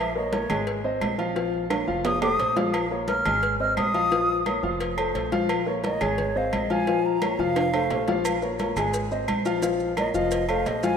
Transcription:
Already playing: upright bass A#1
0.00 flute E5
0.15 upright piano A#3 A#4 C#5, flute D#5, high conga
0.32 upright piano A#3 A#4 C#5, flute C#5, cowbell, high conga, low agogo
0.50 upright bass G#1, upright piano G#3 G#4 G#5, cowbell, high conga, low conga, low agogo, claves
0.67 cowbell, high conga
0.84 upright piano C4 C5 D#5, high conga
1.01 upright bass A#1, cowbell, high conga, low timbale, low agogo, claves
1.18 upright piano F3 F4 F5, low agogo
1.35 upright piano F3 F4 F5, cowbell, high conga
1.54 high conga
1.70 upright piano A#3 A#4 C#5, cowbell, high conga, high timbale, low agogo, claves
1.87 upright bass F1, upright piano F3 F4 F5, high conga
2.05 flute D#6, cowbell, high conga, low timbale, low agogo
2.21 upright piano A3 A4 C5, flute D#6, high conga, low timbale, low agogo, claves
2.39 upright bass A#1, upright piano A3 A4 C5, cowbell, high conga, low agogo
2.56 upright piano F3 F4 F5, cowbell, high conga, low timbale
2.73 cowbell, high conga, low agogo, claves
2.91 upright piano A#3 A#4 C#5, high conga
3.08 upright piano A#3 A#4 C#5, flute F6, cowbell, high conga, low agogo
3.25 upright bass G#1, upright piano G#3 G#4 G#5, cowbell, high conga, low conga, low agogo, claves
3.43 cowbell, high conga
3.60 upright piano C4 C5 D#5, flute F6, high conga
3.77 upright bass A#1, flute D#6, cowbell, high conga, low timbale, low agogo, claves
3.94 upright piano F3 F4 F5, low agogo
4.11 upright piano F3 F4 F5, cowbell
4.29 high conga
4.46 upright piano A#3 A#4 C#5, cowbell, high conga, low agogo, claves
4.63 upright bass F1, upright piano F3 F4 F5, high conga
4.80 cowbell, high conga, low agogo
4.97 upright piano A3 A4 C5, high conga, low agogo, claves
5.15 upright bass A#1, upright piano A3 A4 C5, cowbell, high conga, low agogo
5.32 upright piano F3 F4 F5, cowbell, high conga
5.49 cowbell, high conga, low agogo, claves
5.66 upright piano A#3 A#4 C#5, high conga
5.83 upright piano A#3 A#4 C#5, flute D#5, cowbell, high conga, low agogo
6.01 upright bass G#1, upright piano G#3 G#4 G#5, flute C#5, cowbell, high conga, low conga, low agogo, claves
6.18 cowbell, high conga, low conga
6.35 upright piano C4 C5 D#5, flute F5, high conga
6.53 upright bass A#1, flute D#5, cowbell, high conga, low agogo, claves
6.70 upright piano F3 F4 F5, flute G#5, high conga, low agogo
6.87 upright piano F3 F4 F5, cowbell, high conga
7.04 flute A#5, high conga
7.22 upright piano A#3 A#4 C#5, cowbell, high conga, low agogo, claves
7.39 upright bass F1, upright piano F3 F4 F5, flute F5, high conga
7.56 cowbell, high conga, high timbale, low agogo
7.73 upright piano A3 A4 C5, high conga, high timbale, low agogo, claves
7.90 upright bass A#1, upright piano A3 A4 C5, cowbell, high conga, low timbale, low agogo
8.08 upright piano F3 F4 F5, cowbell, high conga, low timbale
8.25 cowbell, high conga, low agogo, claves, maracas
8.42 upright piano A#3 A#4 C#5, high conga, maracas
8.59 upright piano A#3 A#4 C#5, cowbell, high conga, low agogo, maracas
8.76 upright bass G#1, upright piano G#3 G#4 G#5, cowbell, high conga, low conga, low agogo, claves, maracas
8.94 cowbell, high conga, maracas
9.11 upright piano C4 C5 D#5, high conga, maracas
9.28 upright bass A#1, cowbell, high conga, low agogo, claves, maracas
9.45 upright piano F3 F4 F5, low agogo, maracas
9.62 upright piano F3 F4 F5, cowbell, high conga, maracas
9.80 high conga, maracas
9.97 upright piano A#3 A#4 C#5, flute D#5, cowbell, high conga, low agogo, claves, maracas
10.14 upright bass F1, upright piano F3 F4 F5, flute D#5, high conga, maracas
10.31 cowbell, high conga, low agogo, maracas
10.49 upright piano A3 A4 C5, flute F5, high conga, low agogo, claves, maracas
10.66 upright bass A#1, upright piano A3 A4 C5, flute D#5, cowbell, high conga, low timbale, low agogo, maracas
10.83 upright piano F3 F4 F5, flute G#5, cowbell, high conga, maracas

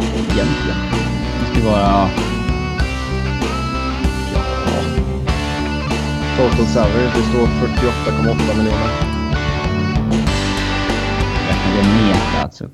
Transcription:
Already playing: fingered electric bass C2, clean electric guitar F#3 A3 D4
0.00 snare
0.15 snare
0.29 fingered electric bass B1, distorted electric guitar B2 F#3 B3, lead electric guitar D4 D5, kick, crash
0.60 fingered electric bass B1, distorted electric guitar B2 F#3
0.91 fingered electric bass B1, distorted electric guitar B2 F#3, clean electric guitar B3, lead electric guitar D5, snare, open hi-hat
0.95 lead electric guitar D4
1.22 fingered electric bass B1, distorted electric guitar B2 F#3 B3
1.54 fingered electric bass B1, distorted electric guitar B2 F#3, lead electric guitar D4 D5, kick, open hi-hat
1.86 fingered electric bass B1, distorted electric guitar B2 F#3 B3, kick
2.17 fingered electric bass A1, distorted electric guitar B2 F#3, lead electric guitar F#4 F#5, snare, open hi-hat
2.48 fingered electric bass D2, distorted electric guitar B2 F#3, kick
2.79 fingered electric bass C2, distorted electric guitar C3 G3 C4, lead electric guitar G4 G5, kick, open hi-hat
3.11 fingered electric bass C2, distorted electric guitar C3 G3
3.26 lead electric guitar D4 D5
3.41 fingered electric bass C2, distorted electric guitar C3 G3, clean electric guitar C4, lead electric guitar E4 E5, snare, open hi-hat
3.74 fingered electric bass C2, distorted electric guitar C3 G3 C4
3.90 lead electric guitar D4 D5
4.04 fingered electric bass C2, distorted electric guitar C3 G3, kick, open hi-hat
4.35 fingered electric bass C2, distorted electric guitar C3 G3 C4, lead electric guitar C4 C5, kick
4.65 fingered electric bass E2, distorted electric guitar C3 G3, snare, open hi-hat
4.97 fingered electric bass C#2, distorted electric guitar C3 G3, kick
5.28 fingered electric bass D2, distorted electric guitar D3 A3 D4, lead electric guitar D4 D5, kick, open hi-hat
5.59 fingered electric bass D2, distorted electric guitar D3 A3
5.82 lead electric guitar C5
5.87 fingered electric bass D2, distorted electric guitar D3 A3, lead electric guitar D4 D5, snare, open hi-hat
6.21 fingered electric bass D2, distorted electric guitar D3 A3 D4
6.50 fingered electric bass D2, distorted electric guitar D3 A3, clean electric guitar F#3, lead electric guitar D4 D5, kick, open hi-hat
6.83 fingered electric bass D2, distorted electric guitar D3 A3 D4, kick
7.12 fingered electric bass C2, distorted electric guitar D3 A3, clean electric guitar F#3, lead electric guitar F#5, snare, open hi-hat
7.16 lead electric guitar F#4
7.45 fingered electric bass D2, distorted electric guitar D3 A3, kick
7.75 fingered electric bass D2, distorted electric guitar D3 A3 D4, lead electric guitar A4 A5, kick, open hi-hat
8.08 fingered electric bass D2, distorted electric guitar D3 A3
8.24 lead electric guitar F#5
8.28 lead electric guitar F#4
8.38 fingered electric bass D2, distorted electric guitar D3, lead electric guitar D5, snare, open hi-hat
8.42 distorted electric guitar A3, lead electric guitar D4
8.70 fingered electric bass D2, distorted electric guitar D3 A3 D4, kick
8.85 lead electric guitar E5
8.89 lead electric guitar E4
9.01 fingered electric bass D2, distorted electric guitar D3 A3, clean electric guitar F#3, kick
9.33 fingered electric bass D2, distorted electric guitar D3 A3 D4, lead electric guitar F#4 F#5, kick
9.48 kick
9.63 fingered electric bass F#2, distorted electric guitar D3 A3, clean electric guitar F#3, kick
9.95 fingered electric bass A1, distorted electric guitar D3 A3, kick
10.11 snare
10.26 fingered electric bass G1, distorted electric guitar G3 B3 D4 G4, lead electric guitar D4 D5, kick, crash
10.57 fingered electric bass G1, distorted electric guitar G3 B3 D4 G4, ride
10.73 distorted electric guitar B3 D4 G4
10.88 fingered electric bass G1, distorted electric guitar G3 B3 D4 G4, snare, ride
11.04 distorted electric guitar B3 D4 G4
11.20 lead electric guitar B3 B4, muted overdriven electric guitar stroke, kick, ride
11.36 distorted electric guitar B3 D4 G4, kick
11.51 fingered electric bass G1, lead electric guitar B3, kick, ride
11.56 lead electric guitar B4
11.66 distorted electric guitar B3 D4 G4
11.81 fingered electric bass G1, distorted electric guitar G3 B3 D4 G4, lead electric guitar A3, ride
11.86 lead electric guitar A4
11.97 distorted electric guitar B3 D4 G4
12.12 fingered electric bass E1, distorted electric guitar G3 B3 D4 G4, lead electric guitar B3, snare, ride
12.16 lead electric guitar B4
12.29 overdriven electric guitar B3 D4 G4

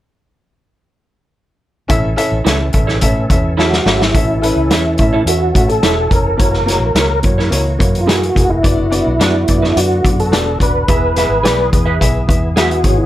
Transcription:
1.88 fingered electric bass A1, upright piano A2 C#4 E4 A4 E5, tonewheel organ E3 C#4 A4, kick, closed hi-hat
2.16 upright piano C#4 E4 A4 E5, closed hi-hat
2.32 fingered electric bass A1
2.45 fingered electric bass C#2, upright piano C#4 E4 A4 E5, clean electric guitar E4 A4 C#5, snare, closed hi-hat
2.73 fingered electric bass A1, upright piano C#4 E4 A4 E5, kick, closed hi-hat
2.87 clean electric guitar E4 A4 C#5, snare
3.01 fingered electric bass A2, upright piano C#4 E4 A4 E5, kick, closed hi-hat
3.29 fingered electric bass E2, upright piano C#4 E4 A4 E5, kick, closed hi-hat
3.57 upright piano C#4 E4 A4 E5, clean electric guitar E4 A4 C#5, tonewheel organ F#4, snare
3.73 snare
3.85 fingered electric bass G#1, upright piano C#4 E4 A4 E5, snare
4.01 tonewheel organ E4, snare
4.14 fingered electric bass A1, upright piano A2 C#4 E4 A4 E5, tonewheel organ E3 C#4 A4, kick, closed hi-hat
4.41 upright piano C#4 E4 A4 B4, closed hi-hat
4.56 fingered electric bass C#2
4.70 fingered electric bass E2, upright piano C#4 E4 A4 E5, clean electric guitar E4 A4 C#5, snare, closed hi-hat
4.98 fingered electric bass A2, upright piano C#4 E4 A4 E5, kick, closed hi-hat
5.13 clean electric guitar E4 A4 C#5
5.25 fingered electric bass E2, upright piano C#4 E4 A4 E5, tonewheel organ F#4, closed hi-hat
5.54 fingered electric bass A2, upright piano C#4 E4 A4 E5, kick, closed hi-hat
5.69 tonewheel organ A4, closed hi-hat
5.82 fingered electric bass E1, upright piano C#4 E4 A4 E5, clean electric guitar E4 A4 C#5, snare, closed hi-hat
6.11 fingered electric bass F1, upright piano C#4 E4 A4 C#5, tonewheel organ A#4, kick, closed hi-hat
6.37 fingered electric bass F#1, upright piano A#3 E4 F#4 C#5, tonewheel organ A#3 F#4, kick, closed hi-hat
6.54 snare
6.66 upright piano A#3 E4 F#4 C#5, snare, closed hi-hat
6.80 fingered electric bass A#1
6.95 fingered electric bass C#2, upright piano A#3 E4 F#4 C#5, clean electric guitar E4 A#4 C#5, snare, closed hi-hat
7.23 fingered electric bass F#2, upright piano A#3 E4 F#4 C#5, kick, closed hi-hat
7.38 clean electric guitar E4 A#4 C#5, snare
7.50 fingered electric bass C#2, upright piano A#3 E4 F#4 C#5, closed hi-hat
7.79 fingered electric bass F#2, upright piano A#3 E4 F#4 C#5, kick, closed hi-hat
7.95 closed hi-hat
8.01 tonewheel organ F4
8.06 upright piano A#3 E4 F#4 G#4, clean electric guitar E4 A#4 C#5, tonewheel organ F#4, snare, closed hi-hat
8.23 closed hi-hat
8.35 fingered electric bass F1, upright piano A#3 E4 F#4 G#4, kick, closed hi-hat
8.50 tonewheel organ E4
8.63 fingered electric bass F#1, tonewheel organ D3 B3, upright piano B3 D4 F#4 D5, kick, closed hi-hat
8.90 upright piano B3 D4 F#4 D5, closed hi-hat
9.07 fingered electric bass B1
9.20 fingered electric bass F#2, upright piano B3 D4 F#4 D5, clean electric guitar D4 F#4 B4, snare, closed hi-hat
9.48 fingered electric bass F#2, upright piano B3 D4 F#4 D5, kick, closed hi-hat
9.62 clean electric guitar D4 F#4 B4, snare
9.76 fingered electric bass F#2, upright piano B3 D4 F#4 D5, tonewheel organ F#4, closed hi-hat
10.04 fingered electric bass F#2, upright piano B3 D4 F#4 D5, kick, closed hi-hat
10.20 tonewheel organ A4, closed hi-hat
10.32 fingered electric bass E1, upright piano B3 D4 F#4 D5, clean electric guitar D4 F#4 B4, snare, closed hi-hat
10.60 fingered electric bass D#1, upright piano B3 D4 F#4 D5, tonewheel organ B4, kick, closed hi-hat
10.88 fingered electric bass E1, upright piano E3 B3 E4 G#4 E5, tonewheel organ E3 G#4, kick, closed hi-hat
11.16 upright piano B3 E4 G#4 E5, snare, closed hi-hat
11.29 fingered electric bass G#1
11.43 fingered electric bass B1, upright piano B3 E4 G#4 D5, clean electric guitar G#4 B4 E5, snare, closed hi-hat
11.72 fingered electric bass E2, upright piano B3 E4 G#4 B4, kick, closed hi-hat
11.86 clean electric guitar G#4 B4 E5
11.99 fingered electric bass B1, upright piano B3 E4 G#4 E5, kick, closed hi-hat
12.27 fingered electric bass E2, upright piano B3 E4 G#4 E5, kick, closed hi-hat
12.56 upright piano B3 E4 G#4 E5, tonewheel organ F#4, clean electric guitar G#4 B4 E5, snare, closed hi-hat
12.71 closed hi-hat
12.84 fingered electric bass G#1, upright piano B3 E4 G#4 C#5, kick, closed hi-hat
12.98 tonewheel organ E4

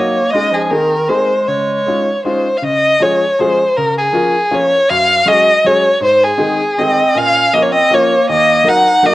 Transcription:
Already playing: upright piano F#3 A#3 D#4, clarinet A#3, violin C#5
0.00 upright piano F#4
0.30 clarinet G#3, violin D#5
0.34 upright piano G#3 C#4 D#4 G#4
0.51 clarinet F3, violin G#4
0.70 clarinet D#3, upright piano A#3 C4 D#4 G#4, violin A#4
1.08 clarinet G#3, upright piano A#3 C4 D#4 G#4, violin C5
1.47 upright piano C#3, clarinet G#3, violin C#5
1.86 upright piano G#3 C#4 D#4 F4
2.25 upright piano G#3 C#4 D#4 F4, violin C5
2.57 violin F5
2.62 upright piano C#3, violin D#5
3.00 upright piano F3 G#3 C#4 F4 G#4, violin C#5
3.39 upright piano F3 G#3 C#4 F4 G#4, violin C5
3.77 upright piano C#3, violin A#4
3.98 violin G#4
4.13 upright piano F3 A#3 C#4 F4 A#4
4.51 upright piano F3 A#3 C#4 F4 A#4, violin C#5
4.89 upright piano F#2, violin F5
5.25 upright piano F#3 G#3 C#4 F#4 G#4, violin D#5
5.64 upright piano F#3 G#3 C#4 F#4 G#4, violin C#5
6.01 upright piano G#2, violin C5
6.23 violin G#4
6.38 upright piano D#3 G#3 C4 D#4 G#4
6.78 upright piano D#3 G#3 C4 D#4 G#4, clarinet C4, violin D#5
7.15 upright piano A#2, clarinet C#4, violin F5
7.53 upright piano F3 A#3 C#4 F4 A#4, clarinet A#3, violin D#5
7.60 clarinet A#3, violin C#5
7.71 clarinet C4, violin D#5
7.90 upright piano F3 A#3 C#4 F4 A#4, clarinet A#3
7.94 violin C#5
8.29 upright piano D#2, clarinet A#3, violin D#5
8.64 upright piano F#3 A#3 D#4 F#4 A#4
8.68 clarinet D#4, violin F#5
9.03 upright piano F#3 A#3 D#4 F#4 A#4, clarinet A#3, violin D#5

